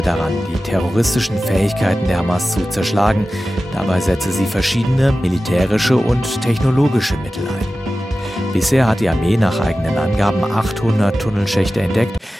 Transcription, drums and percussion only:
0.03 kick, closed hi-hat
0.28 open hi-hat
0.42 closed hi-hat
0.54 kick, snare, closed hi-hat
0.79 open hi-hat
0.93 closed hi-hat
1.04 kick, closed hi-hat
1.29 open hi-hat
1.43 closed hi-hat
1.54 kick, snare, closed hi-hat
1.80 open hi-hat
1.94 closed hi-hat
2.05 kick, closed hi-hat
2.31 open hi-hat
2.44 closed hi-hat
2.56 kick, snare, closed hi-hat
2.81 open hi-hat
2.95 closed hi-hat
3.06 kick, closed hi-hat
3.31 open hi-hat
3.46 closed hi-hat
3.57 kick, snare, closed hi-hat
3.82 open hi-hat
3.96 closed hi-hat
4.07 kick, closed hi-hat
4.32 open hi-hat
4.46 closed hi-hat
4.58 kick, snare, closed hi-hat
4.83 open hi-hat
4.97 closed hi-hat
5.08 kick, closed hi-hat
5.33 open hi-hat
5.47 closed hi-hat
5.58 kick, snare, closed hi-hat
5.84 open hi-hat
5.98 closed hi-hat
6.09 kick, closed hi-hat
6.34 open hi-hat
6.48 closed hi-hat
6.60 kick, snare, closed hi-hat
6.85 open hi-hat
6.98 closed hi-hat
7.10 kick, closed hi-hat
7.34 open hi-hat
7.49 closed hi-hat
7.60 kick, snare, closed hi-hat
7.86 open hi-hat
7.99 closed hi-hat
8.11 kick, closed hi-hat
8.36 open hi-hat
8.50 closed hi-hat
8.62 kick, snare, closed hi-hat
8.87 open hi-hat
9.00 closed hi-hat
9.12 kick, closed hi-hat
9.37 open hi-hat
9.51 closed hi-hat
9.62 kick, snare, closed hi-hat
9.88 open hi-hat
10.02 closed hi-hat
10.13 kick, closed hi-hat
10.38 open hi-hat
10.52 closed hi-hat
10.64 kick, snare, closed hi-hat
10.89 open hi-hat
11.03 closed hi-hat
11.14 kick, closed hi-hat
11.39 open hi-hat
11.54 closed hi-hat
11.64 kick, snare, closed hi-hat
11.90 open hi-hat
12.03 closed hi-hat

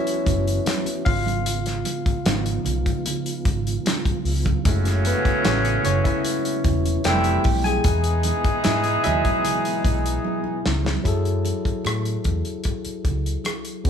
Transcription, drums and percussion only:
0.07 closed hi-hat
0.26 kick, closed hi-hat, muted conga, low conga
0.47 closed hi-hat
0.66 snare, closed hi-hat, high conga
0.86 closed hi-hat, high conga
1.06 kick, open hi-hat
1.26 closed hi-hat, high conga
1.46 closed hi-hat, muted conga
1.66 snare, closed hi-hat
1.85 closed hi-hat, muted conga
2.06 kick, closed hi-hat
2.26 snare, closed hi-hat, high conga
2.46 closed hi-hat
2.65 closed hi-hat, low conga
2.86 kick, closed hi-hat
3.06 closed hi-hat, low conga
3.26 closed hi-hat
3.45 kick, closed hi-hat, muted conga
3.67 closed hi-hat
3.86 snare, closed hi-hat, high conga
4.05 kick, closed hi-hat, high conga
4.25 open hi-hat
4.45 kick, closed hi-hat, high conga
4.65 kick, closed hi-hat
4.85 snare, closed hi-hat
5.05 closed hi-hat, muted conga
5.25 kick, closed hi-hat
5.45 snare, closed hi-hat, high conga
5.65 closed hi-hat
5.84 closed hi-hat, low conga
6.05 kick, closed hi-hat
6.25 closed hi-hat
6.45 closed hi-hat
6.64 kick, closed hi-hat, muted conga, low conga
6.86 closed hi-hat
7.04 snare, closed hi-hat, high conga
7.24 closed hi-hat, high conga
7.44 kick, open hi-hat
7.64 closed hi-hat, high conga
7.84 kick, closed hi-hat
8.04 closed hi-hat
8.23 closed hi-hat, muted conga
8.44 kick, closed hi-hat
8.64 snare, closed hi-hat, high conga
8.84 closed hi-hat
9.04 closed hi-hat, low conga
9.25 kick, closed hi-hat
9.45 closed hi-hat, low conga
9.65 closed hi-hat
9.85 kick, closed hi-hat, muted conga
10.06 closed hi-hat
10.25 high conga
10.44 high conga
10.66 snare
10.85 snare, high conga
11.04 kick, closed hi-hat, muted conga
11.25 closed hi-hat
11.45 closed hi-hat, muted conga
11.65 kick, closed hi-hat
11.85 cross-stick, closed hi-hat, high conga
12.05 closed hi-hat
12.24 kick, closed hi-hat, low conga
12.45 closed hi-hat
12.64 kick, closed hi-hat
12.85 closed hi-hat
13.05 kick, closed hi-hat, muted conga, low conga
13.26 closed hi-hat
13.44 cross-stick, closed hi-hat, high conga
13.65 closed hi-hat
13.85 kick, closed hi-hat

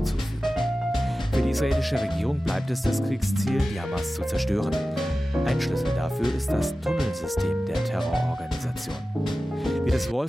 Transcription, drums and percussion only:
0.05 snare
0.18 kick, snare, hi-hat pedal
0.43 snare
0.56 brush sweep, kick, snare
0.94 kick, snare, hi-hat pedal
1.19 snare
1.32 brush sweep, kick, snare
1.71 kick, snare, hi-hat pedal
1.96 snare
2.09 brush sweep, kick, snare
2.47 kick, snare, hi-hat pedal
2.84 brush sweep, kick, snare
3.22 hi-hat pedal, high tom
3.36 floor tom
3.47 floor tom
3.59 brush sweep, kick, snare, crash
3.97 kick, snare, hi-hat pedal
4.34 brush sweep, kick, snare
4.72 kick, snare, hi-hat pedal
4.97 snare, ride
5.11 brush sweep
5.48 kick, snare, hi-hat pedal
5.85 brush sweep, kick, snare
6.23 kick, snare, hi-hat pedal
6.61 brush sweep, kick, snare
6.99 kick, snare, hi-hat pedal
7.37 brush sweep, kick, snare
7.74 kick, snare, hi-hat pedal
7.99 snare
8.13 brush sweep, kick, snare
8.51 kick, snare, hi-hat pedal
8.76 snare
8.89 brush sweep, kick, snare
9.26 kick, snare, hi-hat pedal
9.64 brush sweep, kick, snare
9.89 kick, ride
10.02 hi-hat pedal

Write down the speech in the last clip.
zufügen. Für die israelische Regierung bleibt es das Kriegsziel, die Hamas zu zerstören. Ein Schlüssel dafür ist das Tunnelsystem der Terrororganisation. Wie das Wall